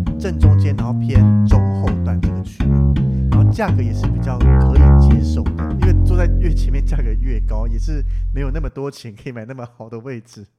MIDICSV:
0, 0, Header, 1, 3, 480
1, 0, Start_track
1, 0, Tempo, 361882
1, 76, Time_signature, 4, 2, 24, 8
1, 11526, End_track
2, 0, Start_track
2, 0, Title_t, "Upright bass"
2, 0, Program_c, 0, 32
2, 85, Note_on_c, 0, 39, 90
2, 547, Note_off_c, 0, 39, 0
2, 564, Note_on_c, 0, 43, 98
2, 1027, Note_off_c, 0, 43, 0
2, 1037, Note_on_c, 0, 46, 97
2, 1503, Note_off_c, 0, 46, 0
2, 1524, Note_on_c, 0, 44, 102
2, 1987, Note_off_c, 0, 44, 0
2, 2001, Note_on_c, 0, 43, 98
2, 2466, Note_off_c, 0, 43, 0
2, 2481, Note_on_c, 0, 41, 101
2, 2946, Note_off_c, 0, 41, 0
2, 2958, Note_on_c, 0, 42, 96
2, 3251, Note_off_c, 0, 42, 0
2, 3449, Note_on_c, 0, 37, 103
2, 3910, Note_off_c, 0, 37, 0
2, 3926, Note_on_c, 0, 36, 94
2, 4389, Note_off_c, 0, 36, 0
2, 4403, Note_on_c, 0, 32, 100
2, 4695, Note_off_c, 0, 32, 0
2, 4879, Note_on_c, 0, 31, 91
2, 5341, Note_off_c, 0, 31, 0
2, 5349, Note_on_c, 0, 34, 96
2, 5821, Note_off_c, 0, 34, 0
2, 5841, Note_on_c, 0, 36, 100
2, 6298, Note_off_c, 0, 36, 0
2, 6306, Note_on_c, 0, 37, 99
2, 6763, Note_off_c, 0, 37, 0
2, 6771, Note_on_c, 0, 39, 96
2, 7232, Note_off_c, 0, 39, 0
2, 7240, Note_on_c, 0, 40, 92
2, 7402, Note_off_c, 0, 40, 0
2, 7402, Note_on_c, 0, 39, 60
2, 7556, Note_off_c, 0, 39, 0
2, 7564, Note_on_c, 0, 36, 66
2, 7713, Note_off_c, 0, 36, 0
2, 7721, Note_on_c, 0, 29, 102
2, 11526, Note_off_c, 0, 29, 0
2, 11526, End_track
3, 0, Start_track
3, 0, Title_t, "Muted upright bass strokes"
3, 3263, Note_on_c, 9, 29, 43
3, 3396, Note_off_c, 9, 29, 0
3, 4707, Note_on_c, 9, 29, 42
3, 4840, Note_off_c, 9, 29, 0
3, 11526, End_track
0, 0, End_of_file